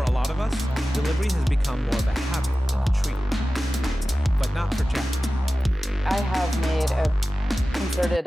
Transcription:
0.07 detuned saw bass G1, kick
0.25 closed hi-hat
0.53 snare
0.59 detuned saw bass C2, closed hi-hat
0.77 snare
0.95 snare, closed hi-hat
1.05 snare, closed hi-hat
1.23 shaker
1.30 closed hi-hat, shaker
1.47 detuned saw bass G1, kick
1.65 closed hi-hat
1.92 snare
1.99 detuned saw bass C2, kick, closed hi-hat
2.17 snare
2.34 closed hi-hat
2.44 closed hi-hat, shaker
2.69 closed hi-hat
2.87 detuned saw bass G1, kick
3.04 closed hi-hat
3.32 snare
3.39 detuned saw bass C2
3.56 snare
3.74 snare, closed hi-hat
3.84 detuned saw bass D1, snare, closed hi-hat
4.02 shaker
4.09 detuned saw bass D2, closed hi-hat, shaker
4.26 detuned saw bass G1, kick
4.43 closed hi-hat
4.72 snare
4.78 detuned saw bass C2, kick, closed hi-hat
4.96 snare
5.13 closed hi-hat
5.24 snare, closed hi-hat, shaker
5.48 closed hi-hat
5.65 detuned saw bass G1, kick
5.83 closed hi-hat
6.11 snare
6.18 detuned saw bass C2, closed hi-hat
6.35 snare
6.53 snare, closed hi-hat
6.63 snare, closed hi-hat
6.81 shaker
6.88 closed hi-hat, shaker
7.05 detuned saw bass G1, kick
7.23 closed hi-hat
7.51 snare
7.57 detuned saw bass C2, kick, closed hi-hat
7.75 snare
7.93 closed hi-hat
8.03 snare, shaker

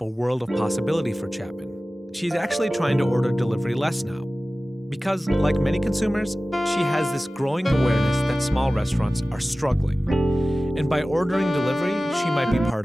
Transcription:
0.48 tine electric piano G3 D4 F4 A4
0.53 tine electric piano A#4 C5
2.31 tine electric piano C5 F5
2.51 tine electric piano A4 D5
2.71 tine electric piano F4 A#4
2.88 tine electric piano C3 G3 D4
2.92 tine electric piano F4 A4
3.00 tine electric piano A#4
5.27 tine electric piano G3 D4 F4 A4
5.32 fingered electric bass G1, tine electric piano A#4 C5
6.53 tenor saxophone F4
7.65 tine electric piano C3 C4, tenor saxophone C#4
7.70 fingered electric bass C2, tine electric piano D4 F4 A#4, tenor saxophone D4
8.52 fingered electric bass C2
8.92 fingered electric bass A#1
9.71 fingered electric bass G1
10.07 tine electric piano F3 C4 D4
10.11 fingered electric bass F1, tine electric piano G4 A4
11.32 tenor saxophone D4
12.13 tenor saxophone F4
12.47 tine electric piano A3 A#3 C4
12.52 fingered electric bass A#1, tine electric piano F4 C5, tenor saxophone F4
12.56 tine electric piano D4

